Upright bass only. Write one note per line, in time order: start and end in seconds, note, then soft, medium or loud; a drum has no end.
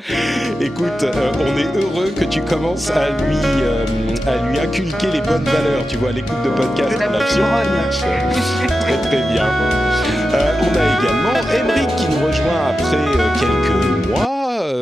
0.10 1.09 A#1 medium
1.13 1.99 A#1 medium
2.04 muted upright bass stroke soft
2.17 3.15 A#1 medium
3.18 4.18 F1 medium
4.22 5.21 A#1 medium
5.24 5.89 F1 medium
5.91 6.24 G#1 medium
6.26 7.13 A#1 medium
7.17 muted upright bass stroke soft
7.31 8.30 C#2 medium
8.34 8.67 F#2 medium
8.68 9.02 E2 medium
9.02 9.36 D#2 medium
9.37 9.70 C#2 medium
9.72 10.05 B1 medium
10.07 10.39 A#1 medium
10.41 10.74 A1 medium
10.74 10.94 G#1 medium
10.96 muted upright bass stroke soft
11.08 11.41 F#1 medium
11.42 11.62 A1 medium
11.64 muted upright bass stroke soft
11.76 12.08 E2 medium
12.09 12.43 C#2 medium
12.44 12.78 F#2 medium
12.79 13.13 E2 medium
13.14 13.47 D#2 medium
13.48 13.81 C#2 medium
13.82 14.02 G#1 medium
14.03 muted upright bass stroke soft
14.17 14.25 A1 medium